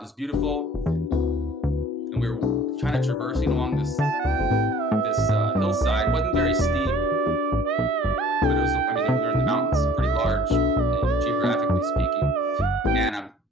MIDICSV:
0, 0, Header, 1, 4, 480
1, 0, Start_track
1, 0, Key_signature, 1, "minor"
1, 0, Tempo, 521739
1, 305, Time_signature, 4, 2, 24, 8
1, 12043, End_track
2, 0, Start_track
2, 0, Title_t, "Analog synth lead"
2, 0, Program_c, 0, 81
2, 3677, Note_on_c, 0, 81, 105
2, 3841, Note_off_c, 0, 81, 0
2, 3859, Note_on_c, 0, 78, 75
2, 3920, Note_on_c, 0, 79, 117
2, 3934, Note_off_c, 0, 78, 0
2, 4342, Note_on_c, 0, 78, 80
2, 4356, Note_off_c, 0, 79, 0
2, 4402, Note_on_c, 0, 76, 108
2, 4415, Note_off_c, 0, 78, 0
2, 5125, Note_on_c, 0, 74, 96
2, 5139, Note_off_c, 0, 76, 0
2, 5355, Note_off_c, 0, 74, 0
2, 5366, Note_on_c, 0, 76, 99
2, 5802, Note_off_c, 0, 76, 0
2, 5844, Note_on_c, 0, 76, 102
2, 6058, Note_off_c, 0, 76, 0
2, 6082, Note_on_c, 0, 74, 95
2, 6297, Note_off_c, 0, 74, 0
2, 6319, Note_on_c, 0, 74, 97
2, 6995, Note_off_c, 0, 74, 0
2, 7039, Note_on_c, 0, 76, 98
2, 7388, Note_off_c, 0, 76, 0
2, 7388, Note_on_c, 0, 74, 98
2, 7523, Note_on_c, 0, 81, 108
2, 7537, Note_off_c, 0, 74, 0
2, 7757, Note_on_c, 0, 79, 119
2, 7771, Note_off_c, 0, 81, 0
2, 8231, Note_off_c, 0, 79, 0
2, 8238, Note_on_c, 0, 76, 105
2, 8961, Note_on_c, 0, 74, 95
2, 8975, Note_off_c, 0, 76, 0
2, 9193, Note_off_c, 0, 74, 0
2, 9201, Note_on_c, 0, 76, 93
2, 9640, Note_off_c, 0, 76, 0
2, 9683, Note_on_c, 0, 76, 91
2, 9923, Note_on_c, 0, 74, 86
2, 9937, Note_off_c, 0, 76, 0
2, 10150, Note_off_c, 0, 74, 0
2, 10155, Note_on_c, 0, 74, 100
2, 10874, Note_on_c, 0, 76, 88
2, 10887, Note_off_c, 0, 74, 0
2, 11362, Note_on_c, 0, 74, 93
2, 11376, Note_off_c, 0, 76, 0
2, 11597, Note_on_c, 0, 78, 95
2, 11611, Note_off_c, 0, 74, 0
2, 11831, Note_off_c, 0, 78, 0
2, 11837, Note_on_c, 0, 79, 91
2, 12043, Note_off_c, 0, 79, 0
2, 12043, End_track
3, 0, Start_track
3, 0, Title_t, "FM electric piano"
3, 0, Program_c, 1, 5
3, 301, Note_on_c, 1, 62, 67
3, 304, Note_on_c, 1, 66, 62
3, 307, Note_on_c, 1, 67, 58
3, 309, Note_on_c, 1, 71, 68
3, 1018, Note_off_c, 1, 66, 0
3, 1018, Note_on_c, 1, 60, 69
3, 1023, Note_off_c, 1, 62, 0
3, 1025, Note_on_c, 1, 64, 58
3, 1026, Note_off_c, 1, 67, 0
3, 1027, Note_off_c, 1, 71, 0
3, 1029, Note_on_c, 1, 66, 71
3, 1036, Note_on_c, 1, 71, 72
3, 2197, Note_off_c, 1, 60, 0
3, 2200, Note_off_c, 1, 64, 0
3, 2203, Note_off_c, 1, 66, 0
3, 2206, Note_off_c, 1, 71, 0
3, 2218, Note_on_c, 1, 62, 73
3, 2224, Note_on_c, 1, 64, 64
3, 2229, Note_on_c, 1, 67, 60
3, 2233, Note_on_c, 1, 69, 79
3, 2699, Note_off_c, 1, 69, 0
3, 2711, Note_on_c, 1, 72, 60
3, 2715, Note_on_c, 1, 69, 50
3, 2835, Note_off_c, 1, 72, 0
3, 2838, Note_off_c, 1, 69, 0
3, 2844, Note_on_c, 1, 74, 72
3, 2848, Note_on_c, 1, 71, 64
3, 2942, Note_off_c, 1, 74, 0
3, 2944, Note_off_c, 1, 71, 0
3, 2948, Note_on_c, 1, 76, 60
3, 2954, Note_on_c, 1, 72, 53
3, 3073, Note_off_c, 1, 72, 0
3, 3074, Note_off_c, 1, 76, 0
3, 3084, Note_on_c, 1, 72, 65
3, 3088, Note_on_c, 1, 69, 53
3, 3162, Note_off_c, 1, 62, 0
3, 3165, Note_off_c, 1, 64, 0
3, 3168, Note_off_c, 1, 67, 0
3, 3181, Note_on_c, 1, 60, 65
3, 3186, Note_on_c, 1, 64, 67
3, 3191, Note_on_c, 1, 66, 72
3, 3197, Note_on_c, 1, 71, 82
3, 3310, Note_off_c, 1, 72, 0
3, 3312, Note_off_c, 1, 69, 0
3, 3426, Note_on_c, 1, 81, 76
3, 3649, Note_off_c, 1, 81, 0
3, 3661, Note_off_c, 1, 71, 0
3, 3666, Note_on_c, 1, 76, 72
3, 3668, Note_on_c, 1, 81, 63
3, 3673, Note_on_c, 1, 78, 47
3, 3791, Note_off_c, 1, 78, 0
3, 3794, Note_off_c, 1, 81, 0
3, 3802, Note_on_c, 1, 78, 60
3, 3808, Note_on_c, 1, 74, 50
3, 3895, Note_off_c, 1, 74, 0
3, 3901, Note_off_c, 1, 78, 0
3, 3906, Note_on_c, 1, 74, 75
3, 3910, Note_on_c, 1, 71, 57
3, 4033, Note_off_c, 1, 74, 0
3, 4035, Note_off_c, 1, 71, 0
3, 4039, Note_on_c, 1, 72, 62
3, 4045, Note_on_c, 1, 69, 50
3, 4112, Note_off_c, 1, 76, 0
3, 4123, Note_off_c, 1, 60, 0
3, 4126, Note_off_c, 1, 64, 0
3, 4129, Note_off_c, 1, 66, 0
3, 4141, Note_on_c, 1, 60, 63
3, 4147, Note_on_c, 1, 64, 52
3, 4150, Note_on_c, 1, 67, 56
3, 4156, Note_on_c, 1, 71, 78
3, 4267, Note_off_c, 1, 72, 0
3, 4270, Note_off_c, 1, 69, 0
3, 5789, Note_off_c, 1, 60, 0
3, 5792, Note_off_c, 1, 64, 0
3, 5794, Note_off_c, 1, 67, 0
3, 5797, Note_off_c, 1, 71, 0
3, 5821, Note_on_c, 1, 62, 73
3, 5828, Note_on_c, 1, 66, 67
3, 5830, Note_on_c, 1, 67, 71
3, 5837, Note_on_c, 1, 71, 83
3, 7706, Note_off_c, 1, 62, 0
3, 7709, Note_off_c, 1, 66, 0
3, 7711, Note_off_c, 1, 67, 0
3, 7714, Note_off_c, 1, 71, 0
3, 7743, Note_on_c, 1, 62, 66
3, 7747, Note_on_c, 1, 64, 61
3, 7751, Note_on_c, 1, 67, 63
3, 7756, Note_on_c, 1, 69, 86
3, 9627, Note_off_c, 1, 62, 0
3, 9629, Note_off_c, 1, 64, 0
3, 9631, Note_off_c, 1, 67, 0
3, 9633, Note_off_c, 1, 69, 0
3, 9658, Note_on_c, 1, 62, 78
3, 9664, Note_on_c, 1, 66, 64
3, 9669, Note_on_c, 1, 69, 59
3, 9674, Note_on_c, 1, 71, 80
3, 11545, Note_off_c, 1, 62, 0
3, 11547, Note_off_c, 1, 66, 0
3, 11550, Note_off_c, 1, 69, 0
3, 11552, Note_off_c, 1, 71, 0
3, 11815, Note_on_c, 1, 59, 47
3, 11820, Note_on_c, 1, 64, 61
3, 11824, Note_on_c, 1, 67, 56
3, 11830, Note_on_c, 1, 71, 65
3, 11874, Note_on_c, 1, 60, 64
3, 11884, Note_off_c, 1, 59, 0
3, 12043, Note_off_c, 1, 60, 0
3, 12043, Note_off_c, 1, 64, 0
3, 12043, Note_off_c, 1, 67, 0
3, 12043, Note_off_c, 1, 71, 0
3, 12043, End_track
4, 0, Start_track
4, 0, Title_t, "Analog synth bass"
4, 0, Program_c, 2, 38
4, 306, Note_on_c, 2, 28, 100
4, 482, Note_off_c, 2, 28, 0
4, 683, Note_on_c, 2, 28, 94
4, 759, Note_off_c, 2, 28, 0
4, 790, Note_on_c, 2, 40, 105
4, 964, Note_off_c, 2, 40, 0
4, 1029, Note_on_c, 2, 38, 96
4, 1380, Note_off_c, 2, 38, 0
4, 1504, Note_on_c, 2, 38, 95
4, 1680, Note_off_c, 2, 38, 0
4, 1987, Note_on_c, 2, 35, 88
4, 2163, Note_off_c, 2, 35, 0
4, 2227, Note_on_c, 2, 36, 99
4, 2402, Note_off_c, 2, 36, 0
4, 2599, Note_on_c, 2, 36, 95
4, 2677, Note_off_c, 2, 36, 0
4, 2704, Note_on_c, 2, 48, 96
4, 2880, Note_off_c, 2, 48, 0
4, 3082, Note_on_c, 2, 36, 88
4, 3159, Note_off_c, 2, 36, 0
4, 3186, Note_on_c, 2, 38, 107
4, 3362, Note_off_c, 2, 38, 0
4, 3426, Note_on_c, 2, 38, 88
4, 3601, Note_off_c, 2, 38, 0
4, 3667, Note_on_c, 2, 50, 98
4, 3765, Note_off_c, 2, 50, 0
4, 3906, Note_on_c, 2, 38, 80
4, 4004, Note_off_c, 2, 38, 0
4, 4043, Note_on_c, 2, 31, 85
4, 4119, Note_off_c, 2, 31, 0
4, 4146, Note_on_c, 2, 33, 100
4, 4322, Note_off_c, 2, 33, 0
4, 4520, Note_on_c, 2, 45, 108
4, 4597, Note_off_c, 2, 45, 0
4, 4761, Note_on_c, 2, 33, 89
4, 4838, Note_off_c, 2, 33, 0
4, 4867, Note_on_c, 2, 45, 101
4, 5043, Note_off_c, 2, 45, 0
4, 5107, Note_on_c, 2, 43, 106
4, 5282, Note_off_c, 2, 43, 0
4, 5345, Note_on_c, 2, 36, 96
4, 5521, Note_off_c, 2, 36, 0
4, 5584, Note_on_c, 2, 35, 92
4, 5760, Note_off_c, 2, 35, 0
4, 5824, Note_on_c, 2, 28, 97
4, 6001, Note_off_c, 2, 28, 0
4, 6064, Note_on_c, 2, 28, 124
4, 6240, Note_off_c, 2, 28, 0
4, 6304, Note_on_c, 2, 28, 97
4, 6480, Note_off_c, 2, 28, 0
4, 6546, Note_on_c, 2, 40, 48
4, 6599, Note_off_c, 2, 40, 0
4, 6681, Note_on_c, 2, 40, 82
4, 6757, Note_off_c, 2, 40, 0
4, 6921, Note_on_c, 2, 33, 99
4, 6998, Note_off_c, 2, 33, 0
4, 7160, Note_on_c, 2, 35, 93
4, 7237, Note_off_c, 2, 35, 0
4, 7400, Note_on_c, 2, 31, 84
4, 7477, Note_off_c, 2, 31, 0
4, 7744, Note_on_c, 2, 36, 115
4, 8097, Note_off_c, 2, 36, 0
4, 8357, Note_on_c, 2, 48, 103
4, 8435, Note_off_c, 2, 48, 0
4, 8596, Note_on_c, 2, 36, 85
4, 8700, Note_on_c, 2, 48, 104
4, 8713, Note_off_c, 2, 36, 0
4, 8878, Note_off_c, 2, 48, 0
4, 8942, Note_on_c, 2, 38, 105
4, 9119, Note_off_c, 2, 38, 0
4, 9184, Note_on_c, 2, 36, 100
4, 9361, Note_off_c, 2, 36, 0
4, 9424, Note_on_c, 2, 31, 96
4, 9600, Note_off_c, 2, 31, 0
4, 9665, Note_on_c, 2, 35, 98
4, 9841, Note_off_c, 2, 35, 0
4, 9902, Note_on_c, 2, 35, 109
4, 10079, Note_off_c, 2, 35, 0
4, 10143, Note_on_c, 2, 35, 103
4, 10320, Note_off_c, 2, 35, 0
4, 10384, Note_on_c, 2, 47, 48
4, 10438, Note_off_c, 2, 47, 0
4, 10520, Note_on_c, 2, 47, 85
4, 10597, Note_off_c, 2, 47, 0
4, 10758, Note_on_c, 2, 42, 98
4, 10836, Note_off_c, 2, 42, 0
4, 10999, Note_on_c, 2, 35, 100
4, 11076, Note_off_c, 2, 35, 0
4, 11238, Note_on_c, 2, 38, 86
4, 11316, Note_off_c, 2, 38, 0
4, 11582, Note_on_c, 2, 31, 90
4, 11759, Note_off_c, 2, 31, 0
4, 11823, Note_on_c, 2, 33, 108
4, 12000, Note_off_c, 2, 33, 0
4, 12043, End_track
0, 0, End_of_file